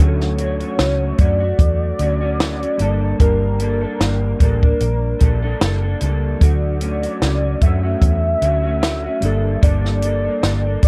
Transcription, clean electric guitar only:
0.00 0.37 D3 medium
0.00 0.38 A3 medium
0.00 0.39 C#4 medium
0.00 0.40 F#4 medium
0.38 0.61 D3 medium
0.38 0.61 A3 medium
0.38 0.60 C#4 medium
0.38 0.59 F#4 medium
0.60 0.78 A3 soft
0.60 0.78 C#4 soft
0.60 0.78 F#4 soft
0.79 1.18 A3 medium
0.79 1.19 C#4 medium
0.79 1.20 F#4 medium
1.18 1.41 D3 medium
1.18 1.41 A3 medium
1.18 1.42 C#4 medium
1.18 1.39 F#4 medium
1.40 1.99 A3 soft
1.40 1.99 F#4 soft
1.99 2.21 D3 medium
1.99 2.22 A3 medium
1.99 2.21 C#4 medium
1.99 2.19 F#4 medium
2.21 2.38 A3 soft
2.21 2.39 C#4 medium
2.21 2.39 F#4 medium
2.39 2.61 D3 medium
2.39 2.62 A3 medium
2.39 2.61 C#4 medium
2.39 2.59 F#4 medium
2.60 2.79 A3 soft
2.60 2.80 C#4 medium
2.60 2.79 F#4 medium
2.79 3.18 G3 medium
2.79 3.19 A#3 medium
2.79 3.20 D4 medium
2.79 3.21 A4 medium
3.19 3.58 G3 medium
3.19 3.59 A#3 medium
3.19 3.60 D4 medium
3.59 3.82 G3 medium
3.59 3.82 A#3 medium
3.59 3.82 D4 medium
3.59 3.80 A4 medium
3.81 3.99 A#3 soft
3.81 4.00 D4 medium
3.81 4.00 A4 medium
3.99 4.38 G3 medium
3.99 4.39 A#3 medium
3.99 4.41 D4 medium
4.39 4.62 G3 medium
4.39 4.63 A#3 medium
4.39 4.62 D4 medium
4.39 4.64 A4 medium
4.63 5.19 A#3 soft
4.63 5.21 D4 soft
5.19 5.42 G3 medium
5.19 5.43 A#3 medium
5.19 5.43 D4 medium
5.19 5.41 A4 medium
5.42 5.60 A#3 soft
5.42 5.61 D4 medium
5.42 5.61 A4 medium
5.60 5.83 G3 medium
5.60 5.83 A#3 medium
5.60 5.83 D4 medium
5.60 5.81 A4 medium
5.82 6.01 A#3 soft
5.82 6.02 D4 medium
5.82 6.01 A4 medium
6.01 6.41 G3 medium
6.01 6.41 A#3 medium
6.01 6.42 D4 medium
6.01 6.43 A4 medium
6.41 6.79 D3 medium
6.41 6.80 A3 medium
6.41 6.82 F#4 medium
6.80 7.03 D3 medium
6.80 7.03 A3 medium
6.80 7.03 C#4 medium
6.80 7.01 F#4 medium
7.02 7.21 A3 soft
7.02 7.22 C#4 soft
7.02 7.21 F#4 medium
7.21 7.43 D3 medium
7.21 7.44 A3 medium
7.21 7.44 C#4 medium
7.21 7.42 F#4 medium
7.43 7.61 A3 soft
7.43 7.62 C#4 soft
7.43 7.61 F#4 soft
7.61 7.83 D3 medium
7.61 7.84 A3 medium
7.61 7.84 C#4 medium
7.61 7.82 F#4 medium
7.83 8.41 A3 soft
7.83 8.43 C#4 soft
7.83 8.42 F#4 soft
8.41 8.64 D3 medium
8.41 8.64 A3 medium
8.41 8.64 C#4 medium
8.41 8.62 F#4 medium
8.63 8.81 A3 soft
8.63 8.82 C#4 soft
8.63 8.82 F#4 medium
8.82 9.04 D3 medium
8.82 9.05 A3 medium
8.82 9.04 C#4 medium
8.82 9.03 F#4 medium
9.04 9.22 A3 soft
9.04 9.23 C#4 soft
9.04 9.22 F#4 medium
9.22 9.60 G3 medium
9.22 9.61 A#3 medium
9.22 9.62 D4 medium
9.22 9.63 A4 medium
9.62 10.00 G3 medium
9.62 10.02 A#3 medium
9.62 10.03 D4 medium
9.62 10.04 A4 medium
10.02 10.24 G3 medium
10.02 10.25 A#3 medium
10.02 10.25 D4 medium
10.02 10.23 A4 medium
10.24 10.42 A#3 soft
10.24 10.43 D4 soft
10.24 10.43 A4 soft
10.42 10.65 G3 medium
10.42 10.65 A#3 medium
10.42 10.65 D4 medium
10.42 10.63 A4 medium
10.65 10.82 A#3 soft
10.65 10.83 D4 soft
10.65 10.83 A4 soft
10.82 10.88 G3 medium
10.82 10.88 A#3 medium
10.82 10.88 D4 medium

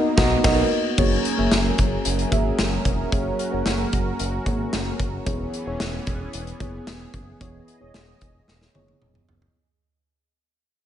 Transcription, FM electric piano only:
0.00 0.17 B3 loud
0.00 0.17 D#4 loud
0.00 0.18 F#4 loud
0.00 0.18 A#4 loud
0.00 0.18 D#5 loud
0.17 0.36 B3 loud
0.17 0.36 D#4 loud
0.17 0.36 F#4 loud
0.17 0.36 A#4 loud
0.17 0.36 D#5 loud
0.44 0.62 B3 loud
0.44 0.62 D#4 medium
0.44 0.63 F#4 loud
0.44 0.63 A#4 loud
0.44 0.63 D#5 loud
0.97 1.30 A#3 medium
0.97 1.30 F#4 medium
0.97 1.30 G#4 medium
0.97 1.30 C#5 medium
1.38 2.13 A#3 medium
1.38 2.13 F#4 medium
1.38 2.13 G#4 medium
1.38 2.14 E5 medium
2.31 2.96 A#3 medium
2.31 2.96 F#4 medium
2.31 2.96 G#4 medium
2.31 2.97 E5 medium
3.12 3.44 A#3 medium
3.12 3.44 F#4 medium
3.12 3.45 G#4 medium
3.12 3.45 C#5 medium
3.52 4.27 A#3 medium
3.52 4.27 F#4 medium
3.52 4.28 G#4 medium
3.52 4.28 C#5 medium
4.46 5.10 A#3 medium
4.46 5.11 F#4 medium
4.46 5.11 G#4 medium
4.46 5.11 C#5 medium
5.26 6.03 E3 medium
5.26 5.58 B3 medium
5.26 5.59 E4 medium
5.26 5.59 G#4 medium
5.26 5.59 C#5 medium
5.66 6.42 B3 medium
5.66 6.42 E4 medium
5.66 6.42 G#4 medium
5.66 6.42 C#5 medium
6.60 7.25 B3 medium
6.60 7.25 E4 medium
6.60 7.25 G#4 medium
6.60 7.25 C#5 medium
7.40 8.17 E3 medium
7.40 7.73 B3 medium
7.40 7.73 E4 medium
7.40 7.73 G#4 medium
7.40 7.73 C#5 medium
7.80 8.56 B3 medium
7.80 8.56 E4 medium
7.80 8.56 G#4 medium
7.80 8.56 C#5 medium
8.74 9.39 B3 medium
8.74 9.39 E4 medium
8.74 9.39 G#4 medium
8.74 9.40 C#5 medium

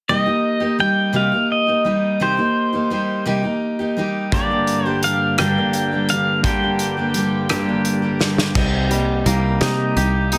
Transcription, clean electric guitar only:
4.32 5.41 G2 medium
4.32 5.37 D3 medium
4.32 5.40 G3 medium
4.32 5.39 A#3 medium
4.32 5.39 D4 medium
4.32 5.38 G4 medium
5.38 6.42 G2 medium
5.38 6.43 D3 medium
5.38 6.45 G3 medium
5.38 6.45 A#3 medium
5.38 6.42 D4 medium
5.38 6.47 G4 medium
6.43 7.48 G2 medium
6.43 7.48 D3 medium
6.43 7.48 G3 medium
6.43 7.49 A#3 medium
6.43 7.49 D4 medium
6.43 7.48 G4 medium
7.50 8.55 G2 medium
7.50 8.55 D3 medium
7.50 8.55 G3 medium
7.50 8.54 A#3 medium
7.50 8.54 D4 medium
7.50 8.53 G4 medium
8.56 10.32 C3 medium
8.91 10.38 G3 medium
9.26 10.38 A#3 medium
9.61 10.32 D#4 medium
9.97 10.38 G4 medium
10.33 10.38 D#4 medium

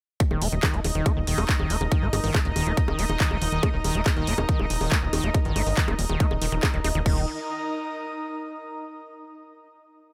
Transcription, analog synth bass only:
0.31 0.38 D#1 medium
0.42 0.49 D#1 loud
0.52 0.59 D#1 medium
0.74 0.81 D#1 medium
0.84 0.91 D#1 loud
0.95 1.02 D#1 medium
1.17 1.24 D#1 medium
1.27 1.34 D#1 loud
1.38 1.45 D#1 medium
1.59 1.66 D#1 medium
1.70 1.77 D#1 loud
1.81 1.88 D#1 medium
2.02 2.09 G1 medium
2.13 2.20 G1 loud
2.24 2.31 G1 medium
2.45 2.52 D#1 medium
2.56 2.63 D#1 loud
2.67 2.74 D#1 medium
2.88 2.95 D#1 medium
2.99 3.06 D#1 loud
3.09 3.16 D#1 medium
3.31 3.38 D#1 medium
3.42 3.49 D#1 loud
3.52 3.59 D#1 loud
3.74 3.81 D#1 medium
3.84 3.91 D#1 loud
3.95 4.02 D#1 medium
4.17 4.24 D#1 medium
4.27 4.34 D#1 loud
4.38 4.45 D#1 medium
4.59 4.66 D#1 medium
4.70 4.77 D#1 loud
4.81 4.88 D#1 medium
5.02 5.09 D#1 medium
5.13 5.20 D#1 loud
5.24 5.31 D#1 medium
5.45 5.52 G1 medium
5.56 5.63 G1 loud
5.67 5.74 G1 medium
5.88 5.95 D#1 medium
5.99 6.06 D#1 loud
6.09 6.16 D#1 medium
6.31 6.38 D#1 medium
6.42 6.49 D#1 loud
6.52 6.59 D#1 medium
6.74 6.81 D#1 medium
6.84 6.91 D#1 loud
6.95 7.02 D#1 loud
7.06 7.26 D#1 loud

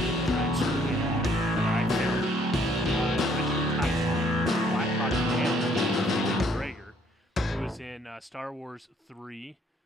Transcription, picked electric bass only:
0.00 0.58 B1 medium
0.60 1.23 G#1 loud
1.25 1.87 A1 medium
1.89 2.19 B1 medium
2.21 muted picked electric bass stroke soft
2.54 3.16 C2 medium
3.18 3.80 D2 loud
3.83 4.45 E2 medium
4.46 5.09 A2 medium
5.11 5.74 B2 medium
5.76 6.38 G2 loud
6.40 6.58 A1 medium
7.37 7.67 A1 medium

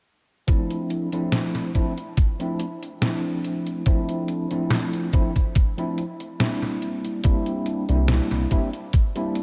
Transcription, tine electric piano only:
0.47 1.07 F3 medium
0.47 1.08 A3 medium
0.47 1.08 C4 medium
0.47 1.08 D4 medium
0.47 1.08 E4 medium
1.12 1.70 F3 medium
1.12 1.70 A3 medium
1.12 1.70 C4 medium
1.12 1.71 D4 medium
1.12 1.71 E4 medium
1.75 1.92 F3 medium
1.75 1.92 A3 medium
1.75 1.92 C4 medium
1.75 1.92 D4 medium
1.75 1.92 E4 loud
2.39 2.64 F3 medium
2.39 2.64 A3 medium
2.39 2.64 C4 medium
2.39 2.64 D4 medium
2.39 2.64 E4 loud
3.01 3.81 F3 medium
3.01 3.82 A3 medium
3.01 3.82 C4 medium
3.01 3.82 D4 medium
3.01 3.82 E4 medium
3.86 4.46 F3 medium
3.86 4.46 A3 medium
3.86 4.46 C4 medium
3.86 4.46 D4 medium
3.86 4.47 E4 medium
4.50 5.08 F3 medium
4.50 5.09 A3 medium
4.50 5.09 C4 medium
4.50 5.09 D4 medium
4.50 5.09 E4 medium
5.13 5.30 F3 medium
5.13 5.30 A3 medium
5.13 5.30 C4 medium
5.13 5.30 D4 medium
5.13 5.31 E4 loud
5.78 6.02 F3 medium
5.78 6.02 A3 medium
5.78 6.02 C4 medium
5.78 6.02 D4 medium
5.78 6.02 E4 loud
6.39 7.20 G3 medium
6.39 7.20 A#3 medium
6.39 7.20 C4 medium
6.39 7.20 D4 medium
6.39 7.20 E4 medium
7.24 7.84 G3 medium
7.24 7.84 A#3 medium
7.24 7.84 C4 medium
7.24 7.84 D4 medium
7.24 7.84 E4 medium
7.89 8.46 G3 medium
7.89 8.47 A#3 medium
7.89 8.47 C4 medium
7.89 8.47 D4 medium
7.89 8.47 E4 medium
8.51 8.68 G3 medium
8.51 8.68 A#3 medium
8.51 8.68 C4 medium
8.51 8.68 D4 medium
8.51 8.68 E4 loud
9.15 9.40 G3 medium
9.15 9.40 A#3 medium
9.15 9.40 C4 medium
9.15 9.40 D4 medium
9.15 9.40 E4 loud

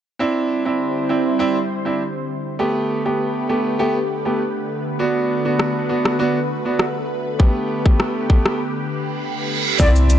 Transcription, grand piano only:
0.19 0.62 C4 medium
0.19 0.62 D4 medium
0.19 0.62 E4 medium
0.65 1.06 C4 medium
0.65 1.06 D4 medium
0.65 1.06 E4 medium
1.09 1.37 C4 medium
1.09 1.37 D4 medium
1.09 1.38 E4 medium
1.39 1.56 C4 medium
1.39 1.56 D4 medium
1.39 1.57 E4 loud
1.85 2.01 C4 medium
1.85 2.01 D4 medium
1.85 2.01 E4 medium
2.59 3.01 A3 medium
2.59 3.02 B3 medium
2.59 3.02 G4 medium
3.05 3.46 A3 medium
3.05 3.46 B3 medium
3.05 3.46 G4 medium
3.49 3.77 A3 medium
3.49 3.77 B3 medium
3.49 3.77 G4 medium
3.79 3.96 A3 medium
3.79 3.96 B3 medium
3.79 3.97 G4 loud
4.25 4.41 A3 medium
4.25 4.41 B3 medium
4.25 4.41 G4 medium
4.99 5.41 B3 medium
4.99 5.42 D4 medium
4.99 5.42 F#4 medium
5.45 5.86 B3 medium
5.45 5.86 D4 medium
5.45 5.86 F#4 medium
5.89 6.17 B3 medium
5.89 6.17 D4 medium
5.89 6.17 F#4 medium
6.19 6.36 B3 medium
6.19 6.36 D4 medium
6.19 6.37 F#4 loud
6.65 6.81 B3 medium
6.65 6.81 D4 medium
6.65 6.81 F#4 medium
7.39 7.81 A3 medium
7.39 7.82 B3 medium
7.39 7.82 G4 medium
7.85 8.26 A3 medium
7.85 8.26 B3 medium
7.85 8.26 G4 medium
8.29 8.57 A3 medium
8.29 8.57 B3 medium
8.29 8.58 G4 medium
9.79 10.18 C4 medium
9.79 10.18 D4 medium
9.79 10.18 E4 medium

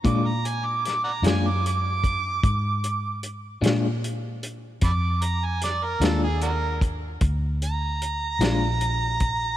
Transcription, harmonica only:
0.07 0.28 D6 loud
0.26 0.48 A#5 medium
0.46 0.67 G#5 medium
0.66 0.83 D6 medium
0.85 1.03 D6 medium
1.04 1.12 D5 medium
1.04 1.10 F#5 medium
1.04 1.27 A#5 medium
1.26 1.49 G#5 medium
1.47 1.64 D6 medium
1.67 3.20 D6 loud
4.85 4.91 A5 medium
4.85 4.91 B5 medium
4.85 5.24 D6 loud
5.23 5.46 A#5 medium
5.45 5.62 G#5 medium
5.64 5.85 D5 medium
5.84 6.05 A#4 medium
6.04 6.21 A4 loud
6.23 6.41 G#4 medium
6.43 6.50 D4 medium
6.43 6.52 F#4 medium
6.43 6.81 A#4 loud
7.64 9.56 A#5 loud

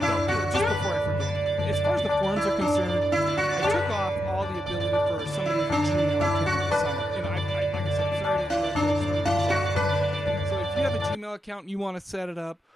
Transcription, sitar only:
0.00 0.28 E4 medium
0.00 0.25 D5 soft
0.27 0.54 F#4 medium
0.27 0.51 D5 soft
0.54 1.28 B4 loud
0.67 0.80 D5 soft
0.81 1.04 D5 soft
1.20 1.34 D5 soft
1.35 1.45 D5 soft
1.46 1.58 D5 soft
1.59 1.71 D5 soft
1.73 1.83 D5 soft
1.84 1.96 D5 soft
1.97 2.09 D5 soft
2.10 2.22 D5 soft
2.23 2.46 D5 soft
2.36 2.62 E4 medium
2.49 2.72 D5 soft
2.61 3.14 D4 medium
2.75 2.87 D5 soft
2.88 3.00 D5 soft
3.01 3.25 D5 soft
3.12 3.37 E4 loud
3.27 3.49 D5 soft
3.37 3.64 F#4 loud
3.51 3.75 D5 soft
3.62 4.36 B4 loud
3.89 4.14 D5 soft
4.42 4.53 D5 soft
4.54 4.65 D5 soft
4.66 4.79 D5 soft
4.80 4.93 D5 soft
4.94 5.05 D5 soft
5.06 5.18 D5 soft
5.19 5.31 D5 soft
5.32 5.56 D5 soft
5.46 5.71 E4 medium
5.59 5.82 D5 soft
5.72 6.24 D4 medium
5.83 5.95 D5 soft
5.97 6.07 D5 soft
6.08 6.32 D5 soft
6.21 6.46 E4 loud
6.34 6.58 D5 soft
6.46 6.70 F#4 medium
6.60 6.83 D5 soft
6.71 7.44 B4 loud
6.85 6.97 D5 soft
6.98 7.10 D5 soft
7.11 7.23 D5 soft
7.24 7.35 D5 soft
7.37 7.47 D5 soft
7.48 7.60 D5 soft
7.61 7.73 D5 soft
7.74 7.84 D5 soft
7.86 7.97 D5 soft
7.99 8.11 D5 soft
8.12 8.23 D5 soft
8.24 8.37 D5 soft
8.38 8.61 D5 soft
8.50 8.75 E4 medium
8.63 8.86 D5 soft
8.76 9.25 D4 medium
8.88 8.99 D5 soft
9.01 9.12 D5 soft
9.14 9.37 D5 soft
9.25 9.52 E4 loud
9.38 9.62 D5 soft
9.50 9.76 F#4 loud
9.64 9.87 D5 soft
9.76 10.48 B4 loud
9.89 10.00 D5 soft
10.01 10.12 D5 soft
10.13 10.24 D5 soft
10.26 10.36 D5 soft
10.37 10.49 D5 soft
10.50 10.62 D5 soft
10.63 10.75 D5 soft
10.76 10.87 D5 soft
10.88 10.99 D5 soft
11.00 11.11 D5 soft

